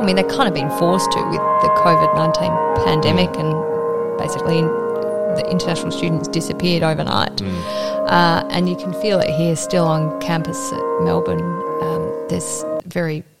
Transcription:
Already playing: F#1 F#2 F#3 A#3 F#4 G#4 A#4 F#5 A#5
0.26 G#3
0.58 F#4 C5 G#5
0.87 G#4 C#5 A#5
1.17 F#4 F5 C#6
1.32 D#5 C6
1.47 G#4 F5 C#6
1.76 G#1 G#2 D#5 C6
2.07 A#3
2.38 F#4 C#5 A#5
2.55 A#4 F#5
2.69 C4 C5 G#5
2.99 A#3
3.30 C4
3.60 A#1 A#2
3.94 G#3 F4 C#5
4.27 F4 A#4 F#5
4.61 A#3 G#4 F5
4.94 G#3 F#4 D#5
5.29 A#3 F4 C#5
5.59 C#2 A#3 B3
5.63 D#4 G#4 F5
7.46 C5
7.64 D#5
7.80 F#2 C#5
8.83 A#3 F#4 D#5
9.13 F5
9.45 D#5
9.62 C5
9.79 F#2 C#5
10.40 C5
10.71 A#3 F4 A#4
11.33 C5
11.66 D#2 C#5
12.59 A#3 D#4 D#5

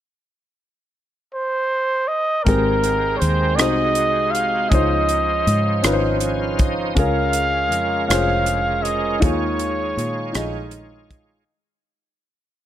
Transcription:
1.34 C5
2.08 D#5
2.44 G#1 G#2 C4 G4 G#4 A#4, kick, closed hi-hat
2.48 G#3 C4 A#4 G5
2.84 closed hi-hat
3.16 C5 C#5
3.22 D#2, closed hi-hat
3.56 C2 D#4 D#5, cross-stick, closed hi-hat
3.60 C3 G#3 D#4 F#4 G#4 A#4 C5
3.69 C5
3.95 closed hi-hat
4.31 F5, closed hi-hat
4.70 C#2 C#3 F3 C#4 D#4 F4 D#5, kick, closed hi-hat
4.74 D#4 C5
5.09 closed hi-hat
5.47 G#2, closed hi-hat
5.82 G#1 C#4 D#4 F4, cross-stick, closed hi-hat
5.86 B4
5.93 C5
6.20 G#5, closed hi-hat
6.41 F5
6.59 D#5, kick, closed hi-hat
6.95 C#2 C#3 C#4 F4 G#4 A#4 F5, kick, closed hi-hat
6.99 G#3 C#4 F4 A#4
7.33 closed hi-hat
7.72 F2, closed hi-hat
8.07 F1 C#4 F4 G#4 F5, cross-stick, closed hi-hat
8.12 C5
8.46 closed hi-hat
8.83 D#5, closed hi-hat
9.20 D#2 D#3 D#4 F4 G#4 C#5, kick, closed hi-hat
9.24 G#3 D#4 F4 C#5
9.59 closed hi-hat
9.97 A#2, closed hi-hat
10.33 A#1 D#4 F4 G#4 D#5, cross-stick, closed hi-hat
10.71 closed hi-hat
11.11 kick, closed hi-hat

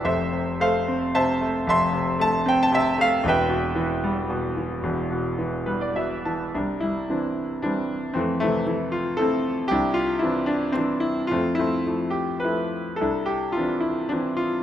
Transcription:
0.04 F1 F2 A4 C5 E5
0.32 C3
0.60 A3 A4 C5 F5
0.88 C4
1.15 C3 C5 E5 A5
1.41 A3
1.67 F1 F2 E5 A5 C6
1.93 C3
2.19 A3 A5
2.46 C4 G5
2.63 A5
2.72 C3 E5
2.98 A3 F5
3.23 E1 E2
3.28 B4 E5 G5
3.50 B2
3.76 E3
4.04 G3
4.30 B2
4.57 E3
4.83 E1 E2
5.11 B2
5.38 E3
5.66 G3 B4
5.81 D5
5.96 B2 E5
6.25 E3 A5
6.54 C2 G3 D4
6.80 G3 E4
7.10 E3 C4 D4
7.62 E3 G3 C4 D4
8.14 F2 E3 A3 C4
8.40 C3 E3 A3
8.67 E3 A3 E4
8.92 F4
9.17 F3 A3 E4 A4
9.21 C4
9.68 C2 D4 E4 G4
9.94 F4
10.19 E3 C4 E4
10.24 D4
10.46 D4
10.72 E3 C4
10.77 D4
11.00 E4
11.27 F4
11.31 F2 A3 C4
11.55 E4
11.59 A3 C4
11.87 F3 A3 E4
12.10 G4
12.40 F3 B4
12.44 A3 E4
12.96 A4
13.01 C2 D4 E4
13.26 G4
13.52 F4
13.57 E3 C4 D4
13.81 E4
14.09 E3 C4 D4
14.37 F4

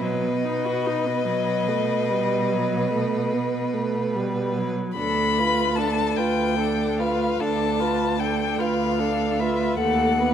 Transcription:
0.00 B2 F#3 B4 D#5
0.24 B3
0.45 D#4
0.65 F#4
0.86 D#4
1.06 B3
1.27 F#3
1.69 A3
2.10 G3
2.52 F#3
2.93 A3
3.33 B3
3.74 A3
4.16 G3
4.58 F#3
4.97 D2 D4 A4 B5
5.38 F4 B4
5.76 D4 A4 A5
6.16 D2 F4 B4 G5
6.58 D4 A4
6.99 F4 B4 F5
7.39 D2 D4 A4 A5
7.80 F4 B4
8.20 D4 A4 G5
8.58 D2 F4 B4 F5
8.99 D4 A4
9.40 F4 B4 E5
9.77 D#2 A3 A4 F#5
10.19 B3 B4

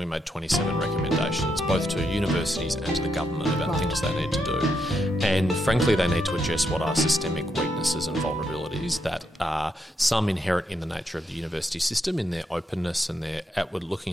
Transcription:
0.50 A1 A2 E3 G3 A3 C4 E4 G4 B4, kick, closed hi-hat
0.81 closed hi-hat
0.99 kick
1.09 E2 A3 C4 G4 A4 B4, snare, closed hi-hat
1.39 D2 A4, kick, closed hi-hat
1.59 G4
1.67 E2 G3 C4 E4 B4, kick, closed hi-hat
1.97 B1, kick, closed hi-hat
2.26 G3 C4 E4 B4, snare, closed hi-hat
2.54 C2 A3 C4 G4 D5, closed hi-hat
2.84 D2 D3 F3 C4 D4 E4 C5, closed hi-hat
2.89 G4
3.15 closed hi-hat
3.43 A1 F3 D4 E4 A4 C5, snare, closed hi-hat
3.73 B1 A4, kick, closed hi-hat
3.93 C5
4.02 A1 D3 F3 C4 E4 C5, kick, closed hi-hat
4.31 C2 D5, kick, closed hi-hat
4.60 D3 F3 C4 E4, snare, closed hi-hat
4.89 G1 G2 D3 F3 G3 B3 D4 F4 B4, kick, closed hi-hat
5.20 closed hi-hat
5.50 A4, closed hi-hat
5.67 kick
5.77 D2 G3 D4 F4 B4, snare, closed hi-hat
5.98 D5
6.08 G2, kick, closed hi-hat
6.28 C5
6.37 D2 D3 F3 B3 F4 B4, kick, closed hi-hat
6.66 E2, kick, closed hi-hat
6.87 A4
6.95 D3 F3 B3 F4 G4, snare, closed hi-hat
7.24 F1 G3 D4 F4 B4, closed hi-hat
7.53 E1 E3 A3 B3 D4 E4 B4, closed hi-hat
7.57 A4
7.85 closed hi-hat
8.11 B1 A3 D4 E4 B4, snare, closed hi-hat
8.17 B4
8.43 E1 A4, kick, closed hi-hat
8.72 B1 E3 B3 D4 A4, kick, snare
8.92 snare
9.02 A1
9.21 snare
9.31 E3 B3 D4 A4, snare
9.59 A3 D4 E4 D5, snare
9.80 snare

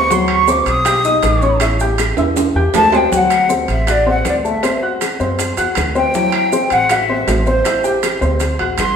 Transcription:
Already playing: D2 C#6
0.10 F#3 F#4 F#5 C6, high bongo, maracas
0.28 C#6, high timbale, claves
0.48 C4 C5 C6 D6, high bongo, maracas
0.66 B1 D#6, high bongo, high timbale, maracas
0.85 G4 G5 G6, high bongo, high timbale, claves, maracas
1.04 D#4 D#5 D#6, high bongo, maracas
1.23 A1, high bongo, low bongo, high timbale, maracas
1.42 C#4 C#5 C#6, high bongo, maracas
1.60 E4 E5 E6, high bongo, high timbale, claves, maracas
1.80 G4 G5 G6, high bongo, maracas
1.98 high bongo, high timbale, claves, maracas
2.17 E2 E4 E5 E6, high timbale, maracas
2.36 high bongo, high timbale, maracas
2.55 E2 G4 G5 G6, high bongo
2.74 D2 A5, high bongo, low bongo, low timbale, claves, maracas
2.92 C4 C5 G5 C6, high bongo, low timbale, maracas
3.12 D2 F#3 F#4 F#5, high bongo, maracas
3.30 high timbale, claves, maracas
3.49 C4 C5 C6, high bongo, maracas
3.68 A1 E5, high bongo, high timbale, maracas
3.87 F#4 D5 F#5 F#6, high bongo, high timbale, claves, maracas
4.06 C4 C5 F#5 C6, high bongo
4.25 D2 D5, high bongo, low bongo, high timbale, maracas
4.45 A3 A4 E5 A5, high bongo, maracas
4.63 C4 C5 C6, high bongo, high timbale, claves, maracas
4.82 F#4 F#5 F#6, high bongo
5.01 high bongo, high timbale, claves, maracas
5.20 F#2 C4 C5 C6, maracas
5.39 high bongo, high timbale, maracas
5.57 E2 F#4 F#5 F#6, high bongo, high timbale, maracas
5.75 D2, high bongo, low bongo, high timbale, claves, maracas
5.95 C4 C5 G5 C6, high bongo, maracas
6.14 F#3 E4 E5, high bongo, maracas
6.32 high timbale, claves
6.52 C4 C5 C6, high bongo, maracas
6.70 A1 F#5, high bongo, high timbale, maracas
6.89 F#4 E5 F#5 F#6, high bongo, high timbale, claves, maracas
7.09 C4 C5 C6, high bongo
7.27 A1, high bongo, low bongo, high timbale, low timbale, maracas
7.47 C4 C5 C6, high bongo, maracas
7.65 E4 E5 E6, high bongo, high timbale, claves, maracas
7.84 G4 G5 G6, high bongo, maracas
8.03 high bongo, high timbale, claves, maracas
8.21 D2 C4 C5 C6, maracas
8.40 high bongo, high timbale, maracas
8.59 A1 F#4 F#5 F#6, high bongo, high timbale
8.78 G1 C6, high bongo, low bongo, high timbale, claves, maracas

